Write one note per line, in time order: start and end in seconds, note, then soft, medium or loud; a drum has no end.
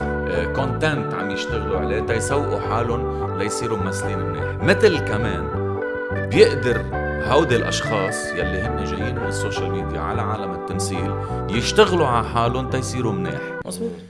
0.00 0.29 D2 loud
0.00 0.26 A3 loud
0.00 0.26 D4 medium
0.00 0.26 F#4 loud
0.05 0.63 B4 loud
0.34 0.54 D2 medium
0.34 0.53 A3 loud
0.34 0.53 D4 medium
0.34 0.53 A4 loud
0.58 0.86 A1 medium
0.58 0.84 A3 medium
0.58 0.84 D4 medium
0.58 0.85 F#4 medium
0.62 0.77 A4 loud
0.93 1.12 D3 loud
0.93 1.11 A3 medium
0.93 1.11 D4 medium
0.93 1.12 F#4 medium
0.97 1.20 A4 loud
1.16 1.42 A3 medium
1.16 1.42 D4 medium
1.16 1.43 F#4 medium
1.21 1.54 B4 medium
1.33 muted fingered electric bass stroke soft
1.49 1.69 D2 medium
1.49 1.68 A3 medium
1.49 1.69 D4 medium
1.49 1.69 F#4 medium
1.54 1.77 A4 medium
1.73 2.01 D2 medium
1.73 1.99 A3 loud
1.73 1.99 D4 medium
1.73 2.00 F#4 loud
1.79 2.11 F#4 medium
2.06 2.27 F#1 medium
2.06 2.25 A3 medium
2.06 2.25 D4 medium
2.06 2.25 F#4 medium
2.11 2.34 B4 medium
2.29 2.59 G1 loud
2.29 2.56 B3 loud
2.29 2.56 D4 medium
2.29 2.57 G4 loud
2.35 2.87 A4 loud
2.62 2.84 G1 medium
2.62 2.82 B3 loud
2.62 2.82 D4 medium
2.62 2.82 G4 loud
2.86 3.22 D2 medium
2.86 3.13 B3 medium
2.86 3.13 D4 medium
2.86 3.14 G4 medium
2.93 3.26 G4 medium
3.20 3.42 G2 loud
3.20 3.39 B3 medium
3.20 3.40 D4 medium
3.20 3.40 G4 medium
3.28 3.85 A4 loud
3.45 3.71 B3 medium
3.45 3.71 D4 medium
3.45 3.72 G4 medium
3.62 muted fingered electric bass stroke soft
3.78 3.99 G2 medium
3.78 3.97 B3 medium
3.78 3.98 D4 medium
3.78 3.98 G4 medium
3.85 4.08 B4 loud
4.02 4.31 G1 medium
4.02 4.29 B3 medium
4.02 4.29 D4 medium
4.02 4.29 G4 loud
4.08 4.41 A4 medium
4.36 4.57 F#1 medium
4.36 4.55 B3 medium
4.36 4.55 D4 medium
4.36 4.56 G4 medium
4.41 4.51 B4 loud
4.60 4.89 G1 loud
4.60 4.86 B3 loud
4.60 4.87 D4 medium
4.60 4.87 G4 loud
4.65 5.23 B4 loud
4.94 5.14 G1 medium
4.94 5.13 B3 medium
4.94 5.13 D4 medium
4.94 5.13 G4 loud
5.19 5.47 D2 medium
5.19 5.44 B3 medium
5.19 5.45 D4 medium
5.19 5.45 F#4 medium
5.23 5.56 A4 loud
5.51 5.73 G2 loud
5.51 5.70 B3 medium
5.51 5.71 D4 medium
5.51 5.71 G4 medium
5.57 5.80 G4 loud
5.75 6.01 B3 medium
5.75 6.01 D4 medium
5.75 6.02 A4 medium
5.82 6.14 B4 loud
5.95 muted fingered electric bass stroke soft
6.10 6.30 G2 medium
6.10 6.28 B3 medium
6.10 6.29 D4 medium
6.10 6.29 G4 medium
6.16 6.25 D5 loud
6.33 6.62 G1 medium
6.33 6.59 B3 loud
6.33 6.60 D4 medium
6.33 6.60 G4 loud
6.39 6.68 B4 medium
6.67 6.88 C2 medium
6.67 6.86 B3 medium
6.67 6.86 D4 medium
6.67 6.86 G4 medium
6.67 6.81 D5 loud
6.92 7.20 D2 loud
6.92 7.17 A3 loud
6.92 7.17 D4 medium
6.92 7.18 F#4 loud
6.92 7.52 C5 loud
7.25 7.45 D2 medium
7.25 7.43 A3 loud
7.25 7.44 D4 medium
7.25 7.44 F#4 loud
7.49 7.77 A1 medium
7.49 7.74 A3 medium
7.49 7.75 D4 medium
7.49 7.75 E4 medium
7.53 7.86 D5 loud
7.83 8.03 D3 loud
7.83 8.01 A3 medium
7.83 8.01 D4 medium
7.83 8.02 E4 medium
7.83 8.09 E5 loud
8.06 8.32 A3 medium
8.06 8.33 D4 medium
8.06 8.33 F#4 medium
8.06 8.67 D5 loud
8.24 muted fingered electric bass stroke soft
8.40 8.60 D2 medium
8.40 8.58 A3 medium
8.40 8.58 D4 medium
8.40 8.59 F#4 medium
8.64 8.92 D2 medium
8.64 8.90 A3 medium
8.64 8.90 D4 medium
8.64 8.90 F#4 loud
8.64 8.98 A4 medium
8.98 9.18 F#1 medium
8.98 9.16 A3 medium
8.98 9.16 D4 medium
8.98 9.17 F#4 medium
8.98 9.08 C5 medium
9.16 9.22 A#4 medium
9.20 9.50 G1 loud
9.20 9.47 B3 loud
9.20 9.47 D4 medium
9.20 9.48 G4 loud
9.20 9.58 B4 loud
9.55 9.76 G1 medium
9.55 9.73 B3 loud
9.55 9.74 D4 medium
9.55 10.15 G4 medium
9.55 9.74 G4 loud
9.79 10.08 D2 medium
9.79 10.05 B3 medium
9.79 10.05 D4 medium
9.79 10.05 G4 medium
10.13 10.33 G2 loud
10.13 10.31 B3 medium
10.13 10.32 D4 medium
10.13 10.32 G4 medium
10.13 10.36 A4 loud
10.37 10.63 B3 medium
10.37 10.63 D4 medium
10.37 11.25 G4 medium
10.37 10.63 G4 medium
10.55 muted fingered electric bass stroke soft
10.70 10.98 G2 medium
10.70 10.89 B3 medium
10.70 10.89 D4 medium
10.70 10.90 G4 medium
10.94 11.23 G1 medium
10.94 11.20 B3 medium
10.94 11.20 D4 medium
10.94 11.21 G4 loud
10.94 11.56 A4 medium
11.28 11.49 B1 medium
11.28 11.47 B3 medium
11.28 11.47 D4 medium
11.28 11.47 F#4 medium
11.52 11.81 C2 medium
11.52 11.78 E3 medium
11.52 11.78 G3 medium
11.52 11.78 C4 medium
11.52 11.78 G4 medium
11.52 11.88 B4 medium
11.86 12.06 G1 medium
11.86 12.04 E3 medium
11.86 12.05 G3 medium
11.86 12.05 C4 medium
11.86 12.05 G4 medium
11.86 12.12 C5 medium
12.11 12.39 D2 medium
12.11 12.37 E3 medium
12.11 12.37 G3 medium
12.11 12.37 C4 medium
12.11 12.37 F#4 medium
12.11 12.27 A4 medium
12.44 12.65 C2 medium
12.44 12.62 E3 medium
12.44 12.63 G3 medium
12.44 12.63 C4 medium
12.44 13.29 G4 medium
12.44 12.63 G4 medium
12.69 12.96 G1 medium
12.69 12.94 E3 medium
12.69 12.94 G3 medium
12.69 12.95 C4 medium
12.69 12.95 G4 loud
13.03 13.36 C3 medium
13.03 13.21 E3 medium
13.03 13.21 G3 medium
13.03 13.21 C4 medium
13.03 13.21 G4 medium
13.26 13.52 E3 medium
13.26 13.52 G3 medium
13.26 13.52 C4 medium
13.26 13.52 G4 medium
13.26 13.62 B4 medium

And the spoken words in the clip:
content عم يشتغلوا عليه تيسوقوا حالهم ليصيروا ممثلين مناح. مثل كمان بيقدر هودي الأشخاص يلي هن جايين من السوشيال ميديا على عالم التمثيل يشتغلوا على حالهم تيصيروا مناح مزبوط